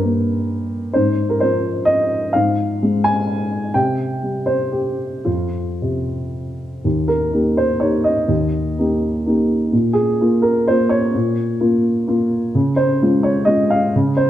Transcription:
Already playing: G2 G3 A#4 C5
0.04 A#3
0.93 G#2 C5
1.30 A#4
1.40 F3 C5
1.85 D#5
2.33 G#2 F5
2.83 G#3
3.04 G#5
3.74 C3 G5
4.23 G3
4.46 C5
4.72 G4
5.25 F2 F4
5.82 C3
6.85 D#2
7.08 A#4
7.33 A#3 D#4 G4
7.57 C5
7.80 A#3 D#4 G4 C#5
8.04 D#5
8.28 D#2
8.79 A#3 D#4 G4
9.26 A#3 D#4 G4
9.73 A#2
9.93 G#4
10.21 A#3 F4
10.42 A#4
10.68 A#3 F4 C5
10.89 C#5
11.15 A#2
11.61 A#3 F4
12.08 A#3 F4
12.55 C#3
12.76 C5
13.02 G#3 C#4 F4
13.23 C#5
13.45 G#3 C#4 F4 D#5
13.70 F5
13.96 C#3
14.17 C5

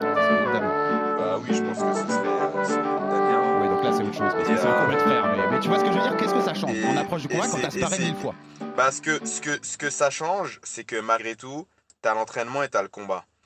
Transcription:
0.00 A1 D3 A4
0.16 A3 D5
0.28 A1 A3 D4 F#4, high conga, low timbale, short guiro
0.44 F#3 B4, short guiro
0.58 D2 D3 A4, cowbell, long guiro
0.89 F#2 A3 D4 F#4, high conga, short guiro
1.04 short guiro
1.18 A1, cowbell, long guiro
1.48 A1 A3 D4 F#4, high conga, low conga, short guiro
1.64 short guiro
1.77 G1 D3 G4, cowbell, long guiro
1.94 E3 A4
2.07 B1 G3 B3 D4 G4 B4, high conga, short guiro
2.23 D3 G4, short guiro
2.37 D2 D3 G4, cowbell, long guiro
2.53 G3 B4
2.67 D2 D3 B3 D4 G4 A4, high conga, short guiro
2.83 D3 G4, short guiro
2.97 G1 D3 G4, cowbell, long guiro
3.27 B1 B3 D4 G4, high conga, short guiro
3.41 high conga, short guiro
3.56 D2, cowbell, long guiro
3.86 D2 B3 D4 G4, high conga, low conga, low timbale, short guiro
4.02 short guiro
4.16 D2 D3 F#4, cowbell, long guiro
4.32 E3 A4
4.46 F#2 D3 A3 D4 F#4 A4, high conga, short guiro
4.60 F#3 B4, high conga, short guiro
4.75 A1, cowbell, long guiro
4.90 D3 A4
5.04 A1 A3 D4 F#4, high conga, low timbale, short guiro
5.20 A3 D5, short guiro
5.35 G1 G3 B4, cowbell, long guiro
5.50 E3 A4
5.64 B1 D3 B3 D4 G4, high conga, short guiro
5.79 high conga, high timbale, short guiro
5.93 D2 G3 B4, cowbell, high conga, high timbale, long guiro
6.08 E3 A4, low conga, low timbale
6.22 D2 D3 B3 D4 E4 G4, low conga, short guiro
6.38 low conga, low timbale, short guiro
6.53 G1, high timbale, long guiro
6.82 B3 D4 G4, high conga, high timbale, short guiro
6.97 high timbale, short guiro
7.12 D2, high timbale, long guiro
7.41 D2 B3 D4 G4, high conga, high timbale, short guiro
7.57 high timbale, short guiro
7.72 G1, high timbale, long guiro
8.01 B3 D4 G4, high conga, high timbale, short guiro
8.17 high timbale, short guiro
8.31 D2, high timbale, long guiro
8.60 D2 B3 D4 G4, high conga, high timbale, short guiro
8.75 high timbale, short guiro
8.90 D2, high timbale, long guiro
9.05 high conga
9.19 A3 D4 F#4, high conga, high timbale, short guiro
9.34 high timbale, short guiro
9.49 A1, high timbale, long guiro
9.79 A1 A3 D4 F#4, high conga, high timbale, low timbale, short guiro
9.94 high timbale, short guiro
10.09 D2, high timbale, long guiro
10.23 high conga, high timbale
10.39 A3 D4 F#4, high conga, high timbale, short guiro
10.55 short guiro
10.69 A1, high conga, long guiro
10.84 high conga, low timbale
10.99 A1 A3 D4 F#4, low timbale, short guiro
11.13 low conga, low timbale, short guiro

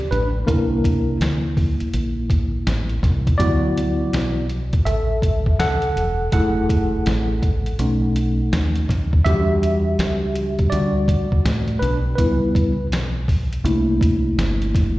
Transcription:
Already playing: D5
0.11 A1 D4 B4, closed hi-hat
0.46 C2 A#3 D4 E4 A#4, kick, closed hi-hat
0.84 kick, closed hi-hat
1.21 D2, snare, closed hi-hat
1.57 kick, open hi-hat
1.80 muted fingered electric bass stroke, closed hi-hat
1.94 A#1, closed hi-hat
2.30 kick, closed hi-hat
2.67 A1, snare, closed hi-hat
2.89 closed hi-hat
3.03 C2, kick, snare, closed hi-hat
3.27 kick, closed hi-hat
3.38 D2 F#3 B3 E4 F#4 D5, kick, closed hi-hat
3.77 closed hi-hat
4.13 B1, snare, closed hi-hat
4.50 closed hi-hat
4.73 kick, closed hi-hat
4.85 A1 A4 E5, closed hi-hat
5.22 kick, closed hi-hat
5.46 kick
5.59 C#2 A4 F#5, snare, closed hi-hat
5.82 closed hi-hat
5.96 E1, closed hi-hat
6.32 F#1 A3 E4 G#4 A4 F#5, kick, closed hi-hat
6.69 kick, closed hi-hat
7.06 A1, snare, closed hi-hat
7.43 kick, closed hi-hat
7.66 closed hi-hat
7.79 B1 A3 C#4 D#4, closed hi-hat
8.16 closed hi-hat
8.53 D#2, snare, closed hi-hat
8.76 closed hi-hat
8.89 D#2, kick, snare, closed hi-hat
9.13 kick
9.25 E2 G3 D4 F#4 G4 E5, kick, closed hi-hat
9.63 closed hi-hat
9.99 C#2, snare, closed hi-hat
10.35 closed hi-hat
10.59 kick, closed hi-hat
10.70 D2 G3 D4 F#4 D5, closed hi-hat
11.08 kick, closed hi-hat
11.32 kick
11.45 A2, snare, closed hi-hat
11.68 closed hi-hat
11.79 B1 D4 B4, closed hi-hat
12.15 C#2 G3 B3 E4 B4, kick, closed hi-hat
12.55 kick, closed hi-hat
12.91 B1, snare, closed hi-hat
13.28 kick, open hi-hat
13.53 closed hi-hat
13.64 C2 A3 A#3 D4 E4, closed hi-hat
14.01 kick, closed hi-hat
14.38 G1, snare, closed hi-hat
14.62 closed hi-hat
14.75 kick, snare, closed hi-hat

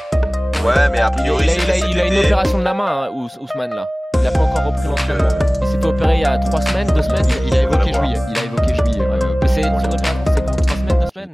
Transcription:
Already playing: D5
0.12 C2 D#5, kick, closed hi-hat
0.23 cross-stick
0.33 C5 D#5, closed hi-hat
0.55 D#2 A#4, clap, open hi-hat
0.65 C2
0.76 C2 C5 F5, kick, closed hi-hat
0.97 G5, closed hi-hat
1.07 closed hi-hat
1.18 D#5 F5, closed hi-hat
1.39 C2 D5, kick, closed hi-hat
1.60 clap, closed hi-hat
1.81 D#5, closed hi-hat
1.92 closed hi-hat
2.02 D5
2.24 C2 C5, kick, closed hi-hat
2.45 C5, kick, snare
2.66 G5
2.87 F5
3.50 D#5
3.71 D#5
4.14 C2 C3 C5 F5, kick, closed hi-hat, crash
4.35 C2 G5, kick, closed hi-hat
4.56 D#5 F5, closed hi-hat
4.77 C4 D5, open hi-hat
4.98 C3, clap, closed hi-hat
5.19 C2 D#3 D#5, kick, closed hi-hat
5.30 closed hi-hat
5.40 C2 C3 D5, kick, cross-stick, closed hi-hat
5.48 closed hi-hat
5.55 closed hi-hat
5.62 G3 C5
5.83 C3 C5, closed hi-hat
6.04 C2 G5, kick
6.25 D#5 F5, closed hi-hat
6.45 C4 D5, closed hi-hat
6.51 closed hi-hat
6.57 closed hi-hat
6.62 closed hi-hat
6.67 C3, clap, closed hi-hat
6.88 C2 D#3 D#5, kick, closed hi-hat
6.99 cross-stick
7.09 D#2 C3 C5 D#5, closed hi-hat
7.17 C2, kick, closed hi-hat
7.24 closed hi-hat
7.31 G3 A#4, clap, closed hi-hat
7.52 C2 C3 C5 F5, kick, closed hi-hat
7.73 C2 G5, kick, closed hi-hat
7.94 D#5 F5, closed hi-hat
8.15 C4 D5, open hi-hat
8.36 C3, clap, closed hi-hat
8.57 D#2 D#3 D#5, kick, closed hi-hat
8.68 closed hi-hat
8.79 C2 C3 D5, kick, cross-stick, closed hi-hat
8.86 closed hi-hat
8.93 closed hi-hat
9.00 G3 C5
9.21 C3 C5, closed hi-hat
9.42 C2 G5, kick
9.63 D#5 F5, closed hi-hat
9.84 C4 D5, cross-stick, closed hi-hat
9.91 closed hi-hat
9.98 closed hi-hat
10.05 C3, clap, closed hi-hat
10.26 C2 D#3 C5 D#5, kick, closed hi-hat
10.37 cross-stick, closed hi-hat
10.47 C3 D#5, closed hi-hat
10.53 closed hi-hat
10.58 C2, kick, closed hi-hat
10.63 closed hi-hat
10.69 G3, clap, closed hi-hat
10.90 C2 C3 C5 F5, kick, closed hi-hat

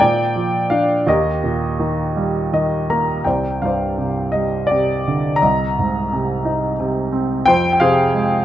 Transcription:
0.00 A#2 D5 G5
0.36 F3
0.70 D4 F5
1.07 D#2 G4 A#4 D#5
1.44 A#2
1.79 D#3
2.16 G3
2.53 D#3 D#5
2.90 A#3 A#5
3.24 C2 C5 D5 G5
3.62 G2 C5 D5 F5
3.98 C3
4.32 G3 D#5
4.67 G4 D5
4.71 C3
5.08 D3
5.36 A#5
5.42 C2 D#5
5.79 G#2
6.13 C3
6.45 D#4
6.80 C3
7.12 C4
7.46 F2 C5 G5
7.73 G5
7.80 C3 G#4 C5 F5
8.14 G#3

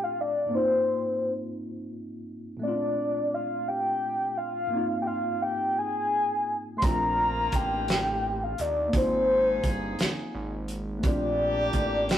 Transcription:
Already playing: A#2 A3 C4 D4 F4
0.04 F5
0.21 D5
0.46 G#2 A#3
0.51 C4 D#4 C5
0.57 F4
2.57 A#2 A3
2.62 C4 C#4 D5
2.67 D4 F4
3.34 F5
3.68 G5
4.38 F5
4.67 G#2 A#3
4.73 C4 D#4
4.78 F4
5.02 G5
5.07 F5
5.42 G5
5.78 G#5
6.77 A3 C4 C6
6.82 A#1 A#3 D4 F4 A#5, kick, closed hi-hat
6.88 F4
7.52 A1 G5, kick, closed hi-hat
7.88 snare, closed hi-hat
8.44 F5
8.58 D#2 D5, closed hi-hat
8.88 A#3 C4
8.93 G#1 D#4 F4 G#4 C5, kick, closed hi-hat
8.98 F4
9.63 G1, kick, closed hi-hat
9.99 G#1, snare, closed hi-hat
10.34 G#1
10.68 closed hi-hat
10.98 A3 C4
11.03 A#1 A#3 D4 G4 D5, kick, closed hi-hat
11.09 F4
11.73 A1, kick, closed hi-hat
12.09 G5, snare, closed hi-hat

